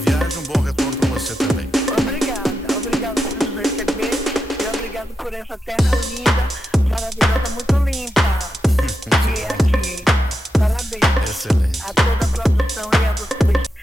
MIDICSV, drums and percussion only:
0, 0, Header, 1, 2, 480
1, 0, Start_track
1, 0, Tempo, 476190
1, 74, Time_signature, 4, 2, 24, 8
1, 13774, End_track
2, 0, Start_track
2, 0, Title_t, "Drums"
2, 72, Note_on_c, 9, 36, 118
2, 72, Note_on_c, 9, 38, 58
2, 72, Note_on_c, 9, 42, 67
2, 172, Note_off_c, 9, 36, 0
2, 173, Note_off_c, 9, 38, 0
2, 173, Note_off_c, 9, 42, 0
2, 213, Note_on_c, 9, 37, 78
2, 311, Note_on_c, 9, 46, 108
2, 314, Note_off_c, 9, 37, 0
2, 412, Note_off_c, 9, 46, 0
2, 453, Note_on_c, 9, 42, 54
2, 552, Note_off_c, 9, 42, 0
2, 552, Note_on_c, 9, 36, 127
2, 552, Note_on_c, 9, 42, 67
2, 653, Note_off_c, 9, 36, 0
2, 653, Note_off_c, 9, 42, 0
2, 792, Note_on_c, 9, 38, 62
2, 792, Note_on_c, 9, 46, 106
2, 892, Note_off_c, 9, 38, 0
2, 892, Note_off_c, 9, 46, 0
2, 933, Note_on_c, 9, 42, 53
2, 1031, Note_off_c, 9, 42, 0
2, 1031, Note_on_c, 9, 38, 63
2, 1031, Note_on_c, 9, 42, 63
2, 1032, Note_on_c, 9, 36, 117
2, 1132, Note_off_c, 9, 38, 0
2, 1132, Note_off_c, 9, 42, 0
2, 1133, Note_off_c, 9, 36, 0
2, 1173, Note_on_c, 9, 37, 62
2, 1271, Note_on_c, 9, 46, 108
2, 1274, Note_off_c, 9, 37, 0
2, 1372, Note_off_c, 9, 46, 0
2, 1413, Note_on_c, 9, 38, 60
2, 1413, Note_on_c, 9, 42, 51
2, 1512, Note_off_c, 9, 42, 0
2, 1512, Note_on_c, 9, 36, 124
2, 1512, Note_on_c, 9, 42, 66
2, 1514, Note_off_c, 9, 38, 0
2, 1613, Note_off_c, 9, 36, 0
2, 1613, Note_off_c, 9, 42, 0
2, 1753, Note_on_c, 9, 38, 73
2, 1753, Note_on_c, 9, 46, 107
2, 1854, Note_off_c, 9, 38, 0
2, 1854, Note_off_c, 9, 46, 0
2, 1895, Note_on_c, 9, 37, 64
2, 1895, Note_on_c, 9, 42, 54
2, 1993, Note_off_c, 9, 42, 0
2, 1993, Note_on_c, 9, 36, 127
2, 1993, Note_on_c, 9, 38, 74
2, 1993, Note_on_c, 9, 42, 64
2, 1995, Note_off_c, 9, 37, 0
2, 2093, Note_off_c, 9, 36, 0
2, 2094, Note_off_c, 9, 38, 0
2, 2094, Note_off_c, 9, 42, 0
2, 2232, Note_on_c, 9, 38, 76
2, 2232, Note_on_c, 9, 46, 109
2, 2333, Note_off_c, 9, 38, 0
2, 2333, Note_off_c, 9, 46, 0
2, 2374, Note_on_c, 9, 42, 52
2, 2472, Note_off_c, 9, 42, 0
2, 2472, Note_on_c, 9, 38, 79
2, 2472, Note_on_c, 9, 42, 65
2, 2473, Note_on_c, 9, 36, 127
2, 2573, Note_off_c, 9, 38, 0
2, 2573, Note_off_c, 9, 42, 0
2, 2574, Note_off_c, 9, 36, 0
2, 2713, Note_on_c, 9, 38, 80
2, 2713, Note_on_c, 9, 46, 107
2, 2814, Note_off_c, 9, 38, 0
2, 2814, Note_off_c, 9, 46, 0
2, 2855, Note_on_c, 9, 42, 51
2, 2953, Note_off_c, 9, 42, 0
2, 2953, Note_on_c, 9, 36, 123
2, 2953, Note_on_c, 9, 38, 81
2, 2953, Note_on_c, 9, 42, 61
2, 3053, Note_off_c, 9, 36, 0
2, 3054, Note_off_c, 9, 38, 0
2, 3054, Note_off_c, 9, 42, 0
2, 3193, Note_on_c, 9, 38, 84
2, 3193, Note_on_c, 9, 46, 111
2, 3294, Note_off_c, 9, 38, 0
2, 3294, Note_off_c, 9, 46, 0
2, 3334, Note_on_c, 9, 42, 50
2, 3433, Note_off_c, 9, 42, 0
2, 3433, Note_on_c, 9, 36, 127
2, 3433, Note_on_c, 9, 38, 88
2, 3433, Note_on_c, 9, 42, 64
2, 3533, Note_off_c, 9, 36, 0
2, 3534, Note_off_c, 9, 38, 0
2, 3534, Note_off_c, 9, 42, 0
2, 3673, Note_on_c, 9, 38, 87
2, 3673, Note_on_c, 9, 46, 111
2, 3774, Note_off_c, 9, 38, 0
2, 3774, Note_off_c, 9, 46, 0
2, 3815, Note_on_c, 9, 42, 53
2, 3913, Note_on_c, 9, 36, 123
2, 3915, Note_off_c, 9, 42, 0
2, 3915, Note_on_c, 9, 38, 92
2, 3915, Note_on_c, 9, 42, 65
2, 4013, Note_off_c, 9, 36, 0
2, 4015, Note_off_c, 9, 38, 0
2, 4015, Note_off_c, 9, 42, 0
2, 4055, Note_on_c, 9, 38, 83
2, 4155, Note_off_c, 9, 38, 0
2, 4155, Note_on_c, 9, 38, 95
2, 4155, Note_on_c, 9, 46, 111
2, 4255, Note_off_c, 9, 38, 0
2, 4255, Note_off_c, 9, 46, 0
2, 4297, Note_on_c, 9, 38, 83
2, 4297, Note_on_c, 9, 42, 51
2, 4393, Note_on_c, 9, 36, 126
2, 4395, Note_off_c, 9, 38, 0
2, 4395, Note_off_c, 9, 42, 0
2, 4395, Note_on_c, 9, 38, 101
2, 4395, Note_on_c, 9, 42, 66
2, 4493, Note_off_c, 9, 36, 0
2, 4496, Note_off_c, 9, 38, 0
2, 4496, Note_off_c, 9, 42, 0
2, 4536, Note_on_c, 9, 38, 85
2, 4633, Note_off_c, 9, 38, 0
2, 4633, Note_on_c, 9, 38, 101
2, 4633, Note_on_c, 9, 46, 110
2, 4734, Note_off_c, 9, 38, 0
2, 4734, Note_off_c, 9, 46, 0
2, 4775, Note_on_c, 9, 38, 92
2, 4775, Note_on_c, 9, 42, 51
2, 4876, Note_off_c, 9, 38, 0
2, 4876, Note_off_c, 9, 42, 0
2, 5833, Note_on_c, 9, 36, 119
2, 5834, Note_on_c, 9, 42, 71
2, 5834, Note_on_c, 9, 49, 106
2, 5934, Note_off_c, 9, 36, 0
2, 5935, Note_off_c, 9, 42, 0
2, 5935, Note_off_c, 9, 49, 0
2, 5975, Note_on_c, 9, 37, 86
2, 6074, Note_on_c, 9, 46, 109
2, 6076, Note_off_c, 9, 37, 0
2, 6175, Note_off_c, 9, 46, 0
2, 6215, Note_on_c, 9, 42, 57
2, 6313, Note_on_c, 9, 36, 123
2, 6314, Note_off_c, 9, 42, 0
2, 6314, Note_on_c, 9, 42, 70
2, 6318, Note_on_c, 9, 39, 122
2, 6414, Note_off_c, 9, 36, 0
2, 6415, Note_off_c, 9, 42, 0
2, 6419, Note_off_c, 9, 39, 0
2, 6554, Note_on_c, 9, 46, 106
2, 6654, Note_off_c, 9, 46, 0
2, 6696, Note_on_c, 9, 42, 56
2, 6793, Note_on_c, 9, 36, 119
2, 6794, Note_off_c, 9, 42, 0
2, 6794, Note_on_c, 9, 42, 67
2, 6894, Note_off_c, 9, 36, 0
2, 6895, Note_off_c, 9, 42, 0
2, 7034, Note_on_c, 9, 46, 108
2, 7134, Note_off_c, 9, 46, 0
2, 7175, Note_on_c, 9, 42, 54
2, 7273, Note_on_c, 9, 36, 119
2, 7274, Note_off_c, 9, 42, 0
2, 7274, Note_on_c, 9, 42, 70
2, 7278, Note_on_c, 9, 39, 127
2, 7374, Note_off_c, 9, 36, 0
2, 7375, Note_off_c, 9, 42, 0
2, 7378, Note_off_c, 9, 39, 0
2, 7416, Note_on_c, 9, 37, 77
2, 7515, Note_on_c, 9, 46, 107
2, 7517, Note_off_c, 9, 37, 0
2, 7616, Note_off_c, 9, 46, 0
2, 7657, Note_on_c, 9, 42, 56
2, 7753, Note_on_c, 9, 36, 124
2, 7754, Note_off_c, 9, 42, 0
2, 7754, Note_on_c, 9, 42, 70
2, 7854, Note_off_c, 9, 36, 0
2, 7855, Note_off_c, 9, 42, 0
2, 7994, Note_on_c, 9, 46, 112
2, 8095, Note_off_c, 9, 46, 0
2, 8136, Note_on_c, 9, 42, 54
2, 8233, Note_on_c, 9, 36, 127
2, 8234, Note_off_c, 9, 42, 0
2, 8234, Note_on_c, 9, 42, 68
2, 8238, Note_on_c, 9, 39, 127
2, 8334, Note_off_c, 9, 36, 0
2, 8335, Note_off_c, 9, 42, 0
2, 8339, Note_off_c, 9, 39, 0
2, 8474, Note_on_c, 9, 46, 109
2, 8575, Note_off_c, 9, 46, 0
2, 8616, Note_on_c, 9, 42, 55
2, 8713, Note_on_c, 9, 36, 122
2, 8715, Note_off_c, 9, 42, 0
2, 8715, Note_on_c, 9, 42, 67
2, 8814, Note_off_c, 9, 36, 0
2, 8816, Note_off_c, 9, 42, 0
2, 8857, Note_on_c, 9, 37, 68
2, 8955, Note_on_c, 9, 46, 110
2, 8958, Note_off_c, 9, 37, 0
2, 9056, Note_off_c, 9, 46, 0
2, 9097, Note_on_c, 9, 42, 53
2, 9193, Note_on_c, 9, 36, 126
2, 9195, Note_off_c, 9, 42, 0
2, 9195, Note_on_c, 9, 42, 68
2, 9198, Note_on_c, 9, 39, 122
2, 9294, Note_off_c, 9, 36, 0
2, 9295, Note_off_c, 9, 42, 0
2, 9299, Note_off_c, 9, 39, 0
2, 9434, Note_on_c, 9, 46, 109
2, 9535, Note_off_c, 9, 46, 0
2, 9576, Note_on_c, 9, 37, 66
2, 9576, Note_on_c, 9, 42, 56
2, 9673, Note_on_c, 9, 36, 126
2, 9674, Note_off_c, 9, 42, 0
2, 9674, Note_on_c, 9, 42, 68
2, 9677, Note_off_c, 9, 37, 0
2, 9774, Note_off_c, 9, 36, 0
2, 9775, Note_off_c, 9, 42, 0
2, 9815, Note_on_c, 9, 37, 81
2, 9913, Note_on_c, 9, 46, 113
2, 9916, Note_off_c, 9, 37, 0
2, 10014, Note_off_c, 9, 46, 0
2, 10055, Note_on_c, 9, 42, 52
2, 10153, Note_on_c, 9, 36, 127
2, 10154, Note_off_c, 9, 42, 0
2, 10154, Note_on_c, 9, 42, 65
2, 10158, Note_on_c, 9, 39, 124
2, 10254, Note_off_c, 9, 36, 0
2, 10255, Note_off_c, 9, 42, 0
2, 10258, Note_off_c, 9, 39, 0
2, 10394, Note_on_c, 9, 46, 111
2, 10495, Note_off_c, 9, 46, 0
2, 10536, Note_on_c, 9, 42, 53
2, 10633, Note_on_c, 9, 36, 127
2, 10634, Note_off_c, 9, 42, 0
2, 10634, Note_on_c, 9, 42, 63
2, 10734, Note_off_c, 9, 36, 0
2, 10735, Note_off_c, 9, 42, 0
2, 10874, Note_on_c, 9, 46, 111
2, 10975, Note_off_c, 9, 46, 0
2, 11015, Note_on_c, 9, 42, 53
2, 11113, Note_off_c, 9, 42, 0
2, 11113, Note_on_c, 9, 36, 126
2, 11113, Note_on_c, 9, 42, 64
2, 11117, Note_on_c, 9, 39, 124
2, 11214, Note_off_c, 9, 36, 0
2, 11214, Note_off_c, 9, 42, 0
2, 11218, Note_off_c, 9, 39, 0
2, 11255, Note_on_c, 9, 37, 76
2, 11354, Note_on_c, 9, 46, 114
2, 11356, Note_off_c, 9, 37, 0
2, 11455, Note_off_c, 9, 46, 0
2, 11496, Note_on_c, 9, 42, 53
2, 11593, Note_off_c, 9, 42, 0
2, 11593, Note_on_c, 9, 36, 125
2, 11593, Note_on_c, 9, 42, 65
2, 11694, Note_off_c, 9, 36, 0
2, 11694, Note_off_c, 9, 42, 0
2, 11834, Note_on_c, 9, 46, 111
2, 11935, Note_off_c, 9, 46, 0
2, 11974, Note_on_c, 9, 42, 53
2, 12073, Note_off_c, 9, 42, 0
2, 12073, Note_on_c, 9, 36, 127
2, 12073, Note_on_c, 9, 42, 63
2, 12077, Note_on_c, 9, 39, 123
2, 12174, Note_off_c, 9, 36, 0
2, 12174, Note_off_c, 9, 42, 0
2, 12177, Note_off_c, 9, 39, 0
2, 12313, Note_on_c, 9, 36, 62
2, 12314, Note_on_c, 9, 46, 108
2, 12414, Note_off_c, 9, 36, 0
2, 12415, Note_off_c, 9, 46, 0
2, 12456, Note_on_c, 9, 42, 52
2, 12554, Note_on_c, 9, 36, 125
2, 12555, Note_off_c, 9, 42, 0
2, 12555, Note_on_c, 9, 42, 63
2, 12655, Note_off_c, 9, 36, 0
2, 12655, Note_off_c, 9, 42, 0
2, 12697, Note_on_c, 9, 37, 66
2, 12795, Note_on_c, 9, 46, 113
2, 12798, Note_off_c, 9, 37, 0
2, 12896, Note_off_c, 9, 46, 0
2, 12937, Note_on_c, 9, 42, 52
2, 13034, Note_on_c, 9, 36, 127
2, 13035, Note_off_c, 9, 42, 0
2, 13035, Note_on_c, 9, 42, 63
2, 13039, Note_on_c, 9, 39, 115
2, 13134, Note_off_c, 9, 36, 0
2, 13136, Note_off_c, 9, 42, 0
2, 13139, Note_off_c, 9, 39, 0
2, 13275, Note_on_c, 9, 46, 107
2, 13375, Note_off_c, 9, 46, 0
2, 13417, Note_on_c, 9, 37, 64
2, 13417, Note_on_c, 9, 42, 52
2, 13514, Note_on_c, 9, 36, 121
2, 13515, Note_off_c, 9, 42, 0
2, 13515, Note_on_c, 9, 42, 65
2, 13518, Note_off_c, 9, 37, 0
2, 13614, Note_off_c, 9, 36, 0
2, 13616, Note_off_c, 9, 42, 0
2, 13657, Note_on_c, 9, 37, 85
2, 13758, Note_off_c, 9, 37, 0
2, 13774, End_track
0, 0, End_of_file